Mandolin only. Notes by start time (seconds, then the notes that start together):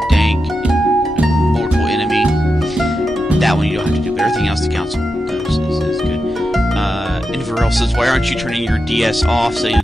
0.02 B5
0.13 A#5
0.50 F#5
0.69 G#5
1.05 B5
1.23 A#5
1.56 F#5
1.73 G#5
2.10 G#5
2.28 F#5
2.62 D#5
2.80 F5
3.07 D#5
3.16 C#5
3.33 D#5
3.40 D#5
3.48 D#5
3.56 D#5
3.61 D#5
3.70 D#5
3.79 D#5
3.92 D#5
4.19 G#5
4.28 G#5
4.36 F#5
4.75 D#5
4.94 F5
5.29 D#5
5.40 D#5
5.45 C#5
5.81 C#5
5.99 D#5
6.35 A#4 B4
6.54 F5
6.71 D#5
7.05 C#5
7.23 D#5
7.57 F5
7.76 G#5
7.94 F#5
8.06 F#5
8.11 F5
8.49 G#5
8.67 F#5
9.03 D#5
9.22 F5
9.56 D#5
9.73 G#5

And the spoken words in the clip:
dank, mortal enemy that one you don't have to do, but everything else the council does is, is good. Uh, Inverell says, why aren't you turning your DS off, setting the